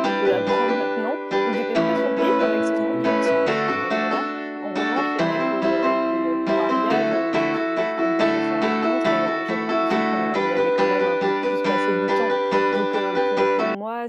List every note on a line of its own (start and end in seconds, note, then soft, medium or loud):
0.04 0.25 G3 medium
0.04 0.25 D4 medium
0.04 0.25 G4 medium
0.04 0.24 B4 medium
0.25 0.46 D4 soft
0.25 0.47 G4 medium
0.25 0.47 B4 medium
0.47 0.68 G3 medium
0.47 0.68 D4 medium
0.47 0.68 G4 medium
0.47 0.67 B4 medium
0.68 1.30 D4 soft
0.68 1.31 G4 medium
0.68 1.31 B4 medium
1.31 1.53 G3 medium
1.31 1.53 D4 medium
1.31 1.52 G4 medium
1.31 1.52 B4 medium
1.53 1.75 D4 medium
1.53 1.75 G4 medium
1.53 1.75 B4 medium
1.75 1.97 A2 medium
1.75 1.96 E3 medium
1.75 1.96 A3 medium
1.75 1.96 C#4 medium
1.75 1.95 E4 medium
1.75 1.94 B4 medium
1.95 2.15 A3 medium
1.95 2.16 C#4 medium
1.95 2.17 E4 medium
1.95 2.17 B4 medium
2.17 2.39 A3 medium
2.17 2.39 C#4 medium
2.17 2.39 E4 medium
2.17 2.38 B4 medium
2.39 3.03 A3 soft
2.39 3.03 C#4 medium
2.39 3.04 E4 medium
2.39 3.03 B4 medium
3.04 3.25 A3 medium
3.04 3.26 C#4 medium
3.04 3.25 E4 medium
3.04 3.24 B4 medium
3.25 3.46 A3 medium
3.25 3.47 C#4 medium
3.25 3.47 E4 medium
3.25 3.47 B4 medium
3.46 3.68 D3 medium
3.46 3.68 A3 medium
3.46 3.68 D4 medium
3.46 3.67 F#4 loud
3.46 3.66 A4 loud
3.68 3.89 D4 medium
3.68 3.89 F#4 medium
3.68 3.89 A4 medium
3.90 4.11 A3 medium
3.90 4.11 D4 medium
3.90 4.11 F#4 medium
3.90 4.10 A4 medium
4.11 4.74 D4 medium
4.11 4.75 F#4 medium
4.11 4.75 A4 medium
4.75 4.97 A3 medium
4.75 4.97 D4 medium
4.75 4.96 F#4 medium
4.75 4.95 A4 medium
4.96 5.19 D4 soft
4.96 5.18 F#4 medium
4.96 5.18 A4 medium
5.19 5.40 C3 medium
5.19 5.40 E3 medium
5.19 5.40 G3 medium
5.19 5.39 C4 medium
5.19 5.39 E4 loud
5.19 5.38 C5 loud
5.39 5.61 G3 medium
5.39 5.61 C4 medium
5.39 5.61 E4 medium
5.39 5.61 C5 medium
5.62 5.83 G3 medium
5.62 5.83 C4 medium
5.62 5.83 E4 medium
5.62 5.81 C5 medium
5.83 6.45 G3 soft
5.83 6.47 C4 soft
5.83 6.47 E4 medium
5.83 6.47 C5 medium
6.47 6.68 G3 medium
6.47 6.69 C4 medium
6.47 6.69 E4 medium
6.47 6.68 C5 medium
6.69 6.90 G3 soft
6.69 6.90 C4 medium
6.69 6.89 E4 medium
6.69 6.90 C5 medium
6.90 7.11 D3 medium
6.90 7.12 A3 medium
6.90 7.12 E4 medium
6.90 7.11 F#4 medium
6.90 7.10 A4 medium
7.11 7.33 E4 soft
7.11 7.33 F#4 soft
7.11 7.33 A4 medium
7.33 7.54 D3 medium
7.33 7.55 A3 medium
7.33 7.55 E4 medium
7.33 7.54 F#4 medium
7.33 7.53 A4 medium
7.54 7.76 E4 soft
7.54 7.76 F#4 soft
7.54 7.76 A4 medium
7.76 7.98 A3 medium
7.76 7.98 E4 medium
7.76 7.97 F#4 medium
7.76 7.96 A4 medium
7.97 8.19 E4 soft
7.97 8.19 F#4 medium
7.97 8.19 A4 medium
8.19 8.60 D3 medium
8.19 8.60 A3 medium
8.19 8.61 E4 medium
8.19 8.61 F#4 medium
8.19 8.62 A4 medium
8.62 8.83 D3 medium
8.62 8.83 A3 medium
8.62 8.83 E4 medium
8.62 8.82 F#4 medium
8.62 8.81 A4 medium
8.82 9.04 E4 soft
8.82 9.04 F#4 medium
8.82 9.05 A4 medium
9.04 9.26 D3 medium
9.04 9.27 A3 medium
9.04 9.27 E4 medium
9.04 9.26 F#4 medium
9.04 9.25 A4 medium
9.26 9.48 E4 soft
9.26 9.48 F#4 soft
9.26 9.48 A4 medium
9.48 9.70 A3 medium
9.48 9.70 E4 medium
9.48 9.69 F#4 medium
9.48 9.68 A4 medium
9.69 9.90 E4 soft
9.69 9.90 F#4 medium
9.69 9.90 A4 medium
9.90 10.34 D3 medium
9.90 10.33 A3 medium
9.90 10.34 E4 medium
9.90 10.34 F#4 medium
9.90 10.35 A4 loud
10.34 10.56 G3 medium
10.34 10.56 D4 medium
10.34 10.56 G4 medium
10.34 10.55 B4 medium
10.56 10.77 D4 soft
10.56 10.77 G4 soft
10.56 10.78 B4 medium
10.78 10.99 G3 medium
10.78 10.99 D4 medium
10.78 10.99 G4 medium
10.78 10.98 B4 medium
10.99 11.20 D4 soft
10.99 11.21 G4 medium
10.99 11.21 B4 medium
11.21 11.42 G3 medium
11.21 11.42 D4 medium
11.21 11.43 G4 medium
11.21 11.42 B4 medium
11.43 11.64 D4 soft
11.43 11.65 G4 medium
11.43 11.64 B4 medium
11.64 12.07 G3 medium
11.64 12.08 D4 medium
11.64 12.07 G4 medium
11.64 12.08 B4 loud
12.08 12.29 G3 medium
12.08 12.29 D4 medium
12.08 12.29 G4 medium
12.08 12.28 B4 medium
12.29 12.51 D4 soft
12.29 12.51 G4 soft
12.29 12.51 B4 medium
12.51 12.72 G3 medium
12.51 12.73 D4 medium
12.51 12.72 G4 medium
12.51 12.71 B4 medium
12.72 12.93 D4 soft
12.72 12.93 G4 soft
12.72 12.94 B4 medium
12.93 13.15 G3 medium
12.93 13.15 D4 medium
12.93 13.15 G4 medium
12.93 13.14 B4 medium
13.15 13.36 D4 medium
13.15 13.36 G4 medium
13.15 13.36 B4 medium
13.37 13.58 G3 medium
13.37 13.58 D4 medium
13.37 13.58 G4 medium
13.37 13.58 B4 medium
13.59 13.75 D3 medium
13.59 13.75 A3 medium
13.59 13.75 E4 medium
13.59 13.75 F#4 medium
13.59 13.75 A4 medium